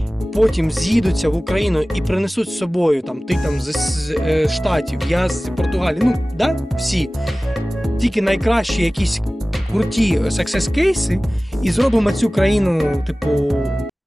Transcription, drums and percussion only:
0.07 shaker
0.20 shaker
0.35 shaker
0.48 kick, cross-stick, shaker
0.63 shaker
0.77 cross-stick, shaker
0.92 shaker
1.05 kick, shaker
1.20 shaker
1.33 shaker
1.48 cross-stick, shaker
1.62 kick, shaker
1.77 shaker
1.90 cross-stick, shaker
2.05 mid tom, shaker
3.31 kick, crash, shaker
3.46 shaker
3.59 shaker
3.74 cross-stick, shaker
3.88 kick, shaker
4.03 shaker
4.16 cross-stick, shaker
4.31 shaker
4.44 kick, shaker
4.59 shaker
4.73 shaker
4.88 shaker
5.01 kick, cross-stick, clap, shaker
5.16 shaker
5.30 cross-stick, shaker
5.45 shaker
5.58 kick, shaker
5.73 shaker
5.86 shaker
6.01 cross-stick, shaker
6.14 kick, shaker
6.30 shaker
6.43 shaker
6.58 shaker
6.71 kick, shaker
6.86 shaker
7.00 shaker
7.14 shaker
7.28 kick, cross-stick, clap, shaker
7.43 shaker
7.56 cross-stick, shaker
7.71 shaker
7.84 kick, shaker
7.99 shaker
8.12 shaker
8.27 cross-stick, shaker
8.41 kick, shaker
8.56 shaker
8.69 cross-stick, shaker
8.84 shaker
8.97 kick, shaker
9.12 shaker
9.26 shaker
9.40 shaker
9.54 kick, cross-stick, clap, shaker
9.69 shaker
9.82 cross-stick, shaker
9.97 shaker
10.11 kick, shaker
10.25 shaker
10.39 open hi-hat, shaker
10.54 cross-stick, shaker
10.67 kick, shaker
10.82 shaker
10.96 shaker
11.11 mid tom, shaker
11.24 kick, shaker
11.39 shaker
11.52 open hi-hat, shaker
11.67 shaker
11.80 kick, cross-stick, clap, shaker
11.95 mid tom, shaker
12.09 cross-stick, shaker
12.24 shaker
12.37 kick, shaker
12.52 shaker
12.65 shaker
12.80 cross-stick, shaker
12.94 kick, shaker
13.09 shaker
13.22 cross-stick, shaker
13.37 shaker
13.50 kick, shaker
13.65 shaker
13.79 shaker

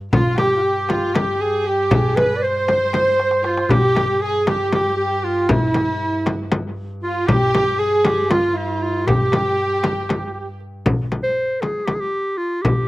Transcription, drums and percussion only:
0.13 frame drum, darbuka dum
0.27 darbuka ka
0.38 darbuka tek, frame drum
0.89 darbuka tek, frame drum
1.15 darbuka tek, frame drum
1.91 frame drum, darbuka dum
2.17 frame drum
2.43 darbuka ka
2.68 darbuka tek, frame drum
2.93 darbuka tek, frame drum
3.19 darbuka tek
3.31 darbuka ka
3.44 darbuka tek
3.57 darbuka ka
3.69 darbuka dum, frame drum
3.83 darbuka ka
3.95 darbuka tek, frame drum
4.47 darbuka tek, frame drum
4.73 darbuka tek, frame drum
5.49 frame drum, darbuka dum
5.64 darbuka ka
5.74 darbuka tek, frame drum
6.26 darbuka tek, frame drum
6.52 darbuka tek, frame drum
7.28 frame drum, darbuka dum
7.41 darbuka ka
7.55 darbuka tek, frame drum
8.05 darbuka tek, frame drum
8.31 darbuka tek, frame drum
9.07 darbuka dum, frame drum
9.19 darbuka ka
9.32 darbuka tek, frame drum
9.84 darbuka tek, frame drum
10.09 darbuka tek, frame drum
10.60 darbuka ka
10.86 darbuka dum, frame drum
10.99 darbuka ka
11.12 darbuka tek, frame drum
11.62 darbuka tek, frame drum
11.88 darbuka tek, frame drum
12.65 darbuka dum, frame drum

